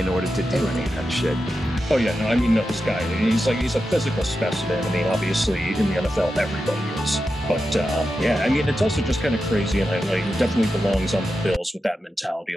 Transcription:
Already playing: E1 E2 B2 E3 B3 E4 E5
0.00 E3
0.26 B1 B2, closed hi-hat
0.56 B1 E3, closed hi-hat
0.86 E1 B3, kick, snare, closed hi-hat
1.17 B1 E4, closed hi-hat
1.46 G1 E2 B2 E3 B3, snare
1.63 floor tom
1.76 A1 A2 E3 A3 C4 E4 A4, kick, crash
2.08 A1, closed hi-hat
2.38 A1 A3 C4 E4 A4 C5, kick, closed hi-hat
2.69 A1 E3 A3 C4 E4 A4, snare, closed hi-hat
2.73 A2
3.00 E2 A3 C4 E4 A4, closed hi-hat
3.31 A1 E4, closed hi-hat
3.60 A1 A2 E3 A3 C4 E4 A4, kick, closed hi-hat
3.91 A1, closed hi-hat
4.21 A1 A3 C4 E4 G4 A4, kick, closed hi-hat
4.51 A1 A2 E3 A3 C4 E4 A4, snare, closed hi-hat
4.83 A1 A3 C4 E4 A4, closed hi-hat
5.13 A1 E4, closed hi-hat
5.44 D2 D3 A3 D4 F#4 A4, kick, closed hi-hat
5.74 D2, closed hi-hat
6.05 D2 A3 D4 F#4 A4, kick, closed hi-hat
6.35 D2 A3 D4 F#4 A4, snare, closed hi-hat
6.39 D3
6.66 A2 A3 D4 F#4 A4, closed hi-hat
6.96 D2 F#4 A5, closed hi-hat
7.14 E5
7.27 D2 D3 A3 D4 F#4 A4 A5, kick, closed hi-hat
7.44 E5
7.57 D2 D5, closed hi-hat
7.74 E5
7.87 D2 A3 D4 F#4 A4 D#5, closed hi-hat
8.06 D5
8.18 D2 D3 A3 D4 F#4 A4 C5, snare
8.35 D5, snare
8.49 D2 A3 D4 F#4 A4 C5
8.64 mid tom
8.79 G#1 F#4 A4, mid tom
8.95 floor tom
9.10 A1 A2 E3 A3 C4 E4 A4, kick, closed hi-hat
9.41 A1, closed hi-hat
9.72 A1 A3 C4 E4 A4, kick, closed hi-hat
10.02 A1 A2 E3 A3 C4 E4 A4, snare, closed hi-hat
10.32 E2 A3 C4 E4 A4, closed hi-hat
10.63 A1, closed hi-hat
10.93 A1 A2 E3 A3 C4 E4 A4, kick, closed hi-hat
11.24 A1, closed hi-hat

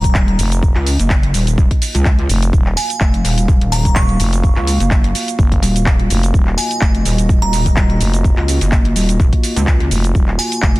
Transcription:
Already playing: D#1 A#3 F4 F#4 D#5 A#5, impact
0.04 kick, closed hi-hat, shaker
0.15 D#1, kick, clap, shaker
0.28 closed hi-hat
0.39 F1, open hi-hat, shaker
0.52 closed hi-hat, shaker
0.63 kick, shaker
0.75 C#2, clap
0.86 open hi-hat, shaker
0.99 F#1, closed hi-hat, shaker
1.10 kick, clap, shaker
1.23 closed hi-hat
1.34 D#1, open hi-hat, shaker
1.47 closed hi-hat, shaker
1.58 kick, shaker
1.71 kick, closed hi-hat
1.82 open hi-hat, shaker
1.95 C#2, closed hi-hat, shaker
2.05 kick, clap, shaker
2.19 closed hi-hat
2.29 F1, open hi-hat, shaker
2.42 closed hi-hat, shaker
2.53 D#1 F5, kick, shaker
2.66 clap
2.77 G#5, open hi-hat, shaker
2.90 closed hi-hat, shaker
3.01 F1, kick, clap, shaker
3.14 closed hi-hat
3.24 D#1, open hi-hat, shaker
3.38 closed hi-hat, shaker
3.48 kick, shaker
3.61 D#1, closed hi-hat
3.72 A#5, open hi-hat, shaker
3.85 kick, closed hi-hat, shaker
3.96 D#1 C#6, kick, clap, shaker
4.09 closed hi-hat
4.20 F1, open hi-hat, shaker
4.33 closed hi-hat, shaker
4.44 kick, shaker
4.56 C#2, clap
4.67 open hi-hat, shaker
4.80 F#1, closed hi-hat, shaker
4.91 kick, clap, shaker
5.04 closed hi-hat
5.15 open hi-hat, shaker
5.28 closed hi-hat, shaker
5.39 F#1, kick, shaker
5.52 kick, closed hi-hat
5.62 D#1, open hi-hat, shaker
5.76 closed hi-hat, shaker
5.86 kick, clap, shaker
6.00 closed hi-hat
6.10 F1, open hi-hat, shaker
6.23 closed hi-hat, shaker
6.34 D#1 D#5, kick, shaker
6.47 clap
6.58 G#5, open hi-hat, shaker
6.71 closed hi-hat, shaker
6.81 F1, kick, clap, shaker
6.95 closed hi-hat
7.05 D#1, open hi-hat, shaker
7.18 closed hi-hat, shaker
7.29 kick, shaker
7.42 D#1 A#5, closed hi-hat
7.53 open hi-hat, shaker
7.66 kick, closed hi-hat, shaker
7.77 D#1, kick, clap, shaker
7.90 closed hi-hat
8.01 F1, open hi-hat, shaker
8.14 closed hi-hat, shaker
8.24 kick, shaker
8.37 C#2, clap
8.48 open hi-hat, shaker
8.61 F#1, closed hi-hat, shaker
8.72 kick, clap, shaker
8.85 closed hi-hat
8.96 D#1, open hi-hat, shaker
9.09 closed hi-hat, shaker
9.20 kick, shaker
9.33 kick, closed hi-hat
9.43 open hi-hat, shaker
9.56 C#2, closed hi-hat, shaker
9.67 kick, clap, shaker
9.80 closed hi-hat
9.91 F1, open hi-hat, shaker
10.04 closed hi-hat, shaker
10.15 D#1 G#5, kick, shaker
10.28 clap
10.39 G#5, open hi-hat, shaker
10.52 closed hi-hat, shaker
10.62 F1, kick, clap, shaker
10.76 closed hi-hat

